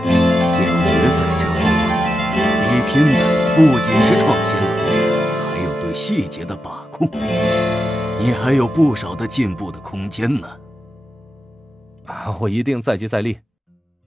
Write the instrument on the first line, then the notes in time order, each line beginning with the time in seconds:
harpsichord
Already playing: C4
0.03 F2 F3
0.08 A3 D4
0.14 A5
0.29 F5
0.41 G5
0.53 E5
0.67 F5
0.78 E2 E5
0.84 G3 A3
0.88 E4 D5
1.17 A#4
1.30 C#5
1.39 A#5
1.55 D2 F3
1.60 A3 F4
1.65 A5
1.77 F5
1.89 G5
2.04 E5
2.18 F5
2.31 D2 G3 E5
2.37 A3 E4
2.44 D5
2.67 C#5
2.94 D5
3.07 D2 E5
3.11 F3 A3 D4
3.19 F5
3.46 E5
3.73 D5
3.88 A2 C5
3.92 G3 A3
3.98 C#4 A#4
4.15 G4
4.31 A4
4.61 G4
4.77 E4
4.82 D3 F3
4.88 A3 D4
4.93 F4
7.13 D2
7.20 A2
7.28 F3
7.36 A3
7.43 D4
7.50 F4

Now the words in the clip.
进入决赛之后啊，比拼的不仅是创新了，还有对细节的把控，你还有不少的进步的空间呢。啊，我一定再接再厉。